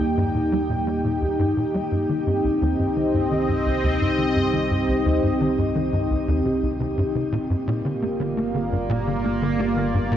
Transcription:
Already playing: synth drone D#2, analog synth pad A#3 D#4 G4 D5 G5
0.17 analog synth bass G2
0.35 analog synth bass A#2
0.52 analog synth bass G3
0.69 analog synth bass A#2
0.87 analog synth bass G3
1.04 analog synth bass A#2
1.22 analog synth bass D#2
1.39 analog synth bass G2
1.57 analog synth bass A#2
1.74 analog synth bass G3
1.92 synth drone C2, analog synth bass G2, analog synth pad C4
2.09 analog synth bass D#3
2.27 analog synth bass G2
2.38 analog synth pad D#5
2.44 analog synth bass C2
2.62 analog synth bass D#2
2.79 analog synth bass G2
2.96 analog synth bass D#3
3.14 analog synth bass G2
3.31 analog synth bass D#3
3.49 analog synth bass G2
3.66 analog synth bass C2
3.83 analog synth bass D#2
4.01 analog synth bass G2
4.18 analog synth bass D#3
4.36 analog synth bass G2
4.53 analog synth bass D#3
4.71 analog synth bass G2
4.88 analog synth bass C2
5.06 analog synth bass D#2
5.23 analog synth bass G2
5.41 analog synth bass D#3
5.58 analog synth bass G2
5.75 analog synth bass D#3
5.93 analog synth bass G2
6.10 analog synth bass C2
6.28 analog synth bass D#2
6.45 analog synth bass C3
6.63 analog synth bass C2
6.80 analog synth bass C3
6.98 analog synth bass G2
7.15 analog synth bass C3
7.32 analog synth bass A#2
7.50 synth drone G1, analog synth bass G2, analog synth pad A#3
7.67 analog synth bass A#2
7.84 analog synth bass D3, analog synth pad F4
8.02 analog synth bass A#3
8.11 analog synth pad D5
8.20 analog synth bass D3
8.37 analog synth bass A#3
8.54 analog synth bass D3
8.72 analog synth bass G2
8.87 analog synth bass A#2, analog synth pad F5
9.07 analog synth bass D3
9.24 analog synth bass A#3
9.42 analog synth bass D3
9.59 analog synth bass A#3
9.77 analog synth bass D3
9.94 analog synth bass G2
10.12 analog synth bass A#2

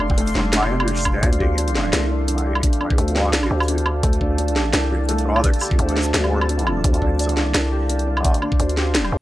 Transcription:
Already playing: 808-style bass F1, felt piano A3 G4, ambient pad D4 D5 F5 C6
0.00 felt piano D4, low woodblock
0.10 kick
0.18 felt piano A3, closed hi-hat
0.27 closed hi-hat
0.35 808-style bass F1, felt piano D4, snare
0.53 felt piano D4, snare, closed hi-hat
0.63 low woodblock
0.70 felt piano G4
0.80 low woodblock
0.88 felt piano D4, closed hi-hat
0.97 closed hi-hat
1.05 felt piano D4, kick, low woodblock
1.23 808-style bass D2, felt piano D4, kick, closed hi-hat
1.33 closed hi-hat
1.40 felt piano G4, kick
1.58 felt piano D4, closed hi-hat
1.68 closed hi-hat
1.75 felt piano D4, snare
1.93 808-style bass C2, felt piano A3, snare, closed hi-hat
2.09 felt piano D4, ambient pad A5
2.28 felt piano D4, closed hi-hat
2.38 closed hi-hat
2.46 felt piano G4
2.55 low woodblock
2.63 felt piano D4, kick, closed hi-hat
2.73 closed hi-hat
2.81 felt piano D4, low woodblock
2.90 kick
2.98 808-style bass D2, felt piano A3, closed hi-hat
3.08 closed hi-hat
3.16 felt piano D4, snare
3.33 felt piano D4, snare, closed hi-hat
3.43 low woodblock
3.51 808-style bass D2, felt piano G4
3.60 low woodblock
3.68 felt piano D4, closed hi-hat
3.78 closed hi-hat
3.86 felt piano D4, low woodblock
4.03 808-style bass D2, felt piano A3, kick, closed hi-hat
4.13 closed hi-hat
4.21 felt piano D4, kick
4.38 felt piano D4, closed hi-hat
4.48 closed hi-hat
4.56 felt piano G4, snare
4.73 808-style bass C2, felt piano D4, snare, closed hi-hat
4.91 felt piano D4
5.09 felt piano A3, closed hi-hat
5.18 closed hi-hat
5.26 felt piano D4
5.36 low woodblock
5.44 felt piano D4, kick, closed hi-hat
5.54 closed hi-hat
5.61 felt piano G4, low woodblock
5.71 kick
5.79 808-style bass D2, felt piano D4, closed hi-hat
5.89 closed hi-hat
5.97 felt piano D4, snare
6.14 808-style bass D2, felt piano A3, snare, closed hi-hat
6.24 low woodblock
6.32 felt piano C4
6.41 low woodblock
6.49 felt piano D4, closed hi-hat
6.59 closed hi-hat
6.67 felt piano F4, low woodblock
6.84 808-style bass D2, felt piano D4, kick, closed hi-hat
6.94 closed hi-hat
7.02 felt piano D4, kick
7.19 felt piano D5, closed hi-hat
7.29 closed hi-hat
7.33 808-style bass C#2, felt piano D4, snare
7.54 808-style bass C2, felt piano D4, snare, closed hi-hat
7.70 felt piano G4, ambient pad C6
7.89 felt piano D4, closed hi-hat
7.99 closed hi-hat
8.07 felt piano D4
8.17 low woodblock
8.25 felt piano D5, kick, closed hi-hat
8.34 closed hi-hat
8.42 felt piano D4, low woodblock
8.52 kick
8.60 808-style bass D2, felt piano D4, closed hi-hat
8.69 closed hi-hat
8.77 felt piano G4, snare
8.95 felt piano D4, snare, closed hi-hat
9.04 low woodblock
9.12 808-style bass D2, felt piano D4

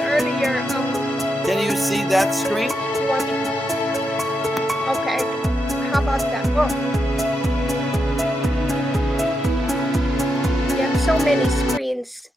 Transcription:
Already playing: string section C#3 C#4 B4 E5, grand piano B3 C#4 E4 G#4 E5, riser
0.19 grand piano B3, shaker
0.44 grand piano B3, shaker
0.69 grand piano C#4, shaker
0.94 grand piano G#4, shaker
1.19 grand piano E5, shaker
1.44 grand piano A4, shaker
1.70 grand piano C#4, shaker
1.94 grand piano C#4, shaker
2.03 string section A4
2.19 grand piano E4, shaker
2.45 grand piano C#5, shaker
2.69 grand piano C#6, shaker
2.95 grand piano A4, shaker
3.20 grand piano C#4, shaker
3.45 grand piano C#4, shaker
3.69 grand piano E4, shaker
3.94 grand piano C#5, shaker
4.19 grand piano C#6, shaker
4.44 grand piano A4, shaker
4.69 grand piano C#6, shaker
4.94 grand piano E4, shaker
5.19 grand piano A4, shaker
5.44 string section C#3, grand piano B3, kick, shaker
5.64 string section B4
5.69 grand piano C#4, shaker
5.94 grand piano G#4, kick, shaker
6.19 grand piano E5, shaker
6.44 grand piano B3, kick, shaker
6.69 grand piano C#4, shaker
6.94 grand piano G#4, kick, shaker
7.18 grand piano E5, shaker
7.44 grand piano B3, kick, shaker
7.68 grand piano C#4, shaker
7.93 grand piano G#4, kick, shaker
8.19 grand piano E5, shaker
8.44 grand piano B3, kick, shaker
8.69 grand piano C#4, shaker
8.94 grand piano G#4, kick, shaker
9.19 grand piano E5, shaker
9.44 grand piano B3, kick, shaker
9.60 string section A4
9.69 grand piano C#4, shaker
9.94 grand piano B3, kick, shaker
10.19 grand piano C#4, shaker
10.44 grand piano B3, kick, shaker
10.69 grand piano C#4, shaker
10.94 grand piano B3, kick, shaker
11.19 grand piano C#4, shaker
11.44 grand piano B3, kick, shaker
11.69 grand piano B3, shaker

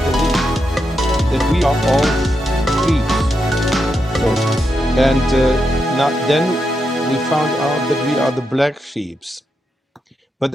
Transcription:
Already playing: analog synth bass E1, analog synth pad G#3, supersaw synth B3 E4 G#4 D#5 F#5, harp C#4 E4 G#4, digital synth lead F#5
0.03 harp B4
0.14 analog synth bass E1, supersaw synth B3 E4 G#4 D#5 G#5, harp D#5, digital synth lead G#5, synth bell B5, closed hi-hat
0.19 closed hi-hat
0.24 harp D#5, closed hi-hat
0.30 closed hi-hat
0.35 analog synth bass E1, supersaw synth B3 E4 G#4 D#5 G#5, digital synth lead G#5, synth bell C#6, snare, closed hi-hat
0.46 harp E4
0.56 analog synth bass E2, supersaw synth B3 E4 G#4 D#5 G#5, harp E4, digital synth lead G#5, kick, closed hi-hat
0.67 harp D#5
0.77 analog synth bass E2, supersaw synth B3 E4 G#4 D#5 G#5, harp D#4, digital synth lead G#5, kick, cross-stick, closed hi-hat
0.88 harp D#5
0.98 analog synth bass A1, analog synth pad C#3 A3 F#4, supersaw synth C#4 F#4 A4 E5 B5, harp C#5, digital synth lead B5, synth bell B5, open hi-hat
1.04 closed hi-hat
1.09 harp C#5, closed hi-hat
1.14 closed hi-hat
1.19 analog synth bass A1, harp C#4, supersaw synth C#4 F#4 A4 E5 A5, digital synth lead A5, kick, closed hi-hat
1.30 harp A4
1.40 analog synth bass A1, supersaw synth C#4 F#4 A4 E5 A5, harp E4, digital synth lead A5, cross-stick, closed hi-hat
1.51 harp E4, kick
1.61 analog synth bass A1, supersaw synth C#4 F#4 A4 E5 F#5, harp F#4, digital synth lead F#5, closed hi-hat
1.72 harp A4
1.83 analog synth bass A1, supersaw synth C#4 F#4 A4 E5 A5, harp C#5, digital synth lead A5, closed hi-hat
1.88 closed hi-hat
1.93 harp C#5, closed hi-hat
1.99 closed hi-hat
2.04 analog synth bass A1, supersaw synth C#4 F#4 A4 E5 A5, digital synth lead A5, synth bell F#6, snare, closed hi-hat
2.15 harp E4
2.25 analog synth bass A1, supersaw synth C#4 F#4 A4 E5 A5, harp E4, digital synth lead A5, kick, closed hi-hat
2.36 harp C#5
2.46 analog synth bass A1, harp C#4, supersaw synth C#4 F#4 A4 E5 A5, digital synth lead A5, closed hi-hat
2.57 harp C#5
2.67 analog synth bass A1, supersaw synth C#4 F#4 A4 E5 B5, harp C#5, digital synth lead B5, synth bell E6, cross-stick, open hi-hat
2.73 closed hi-hat
2.78 harp C#5, synth bell C#6, closed hi-hat
2.83 closed hi-hat
2.88 analog synth bass A1, supersaw synth C#4 F#4 A4 E5 A5, harp C#4, digital synth lead A5, kick, closed hi-hat
2.99 harp A4
3.09 analog synth bass A1, supersaw synth C#4 F#4 A4 E5 A5, harp E4, digital synth lead A5, synth bell C#6, snare, closed hi-hat
3.20 harp E4, synth bell C#6, kick
3.31 analog synth bass A1, supersaw synth C#4 F#4 A4 E5 F#5, harp F#4, digital synth lead F#5, closed hi-hat
3.41 harp A4
3.52 analog synth bass A1, supersaw synth C#4 F#4 A4 E5 A5, harp C#5, digital synth lead A5, synth bell F#6, closed hi-hat
3.57 closed hi-hat
3.62 harp C#5, closed hi-hat
3.68 closed hi-hat
3.73 analog synth bass A1, supersaw synth C#4 F#4 A4 E5 A5, digital synth lead A5, synth bell E6, snare, closed hi-hat
3.84 harp E4, synth bell E6
3.94 analog synth bass A1, supersaw synth C#4 F#4 A4 E5 F#5, harp C#5, digital synth lead F#5, kick, closed hi-hat
4.05 harp E4
4.15 harp C#4, kick, cross-stick, closed hi-hat
4.26 analog synth bass A2, harp C#4, supersaw synth C#4 F#4 A4 E5 B5, digital synth lead B5
4.36 analog synth bass A2, supersaw synth C#4 F#4 A4 E5 C#6, harp E4, digital synth lead C#6, open hi-hat
4.42 closed hi-hat
4.47 harp C#4, closed hi-hat
4.52 closed hi-hat
4.57 analog synth bass E1, analog synth pad E3 G#4 D#5, supersaw synth B3 E4 G#4 D#5 G#5, harp D#4, digital synth lead G#5, kick, open hi-hat

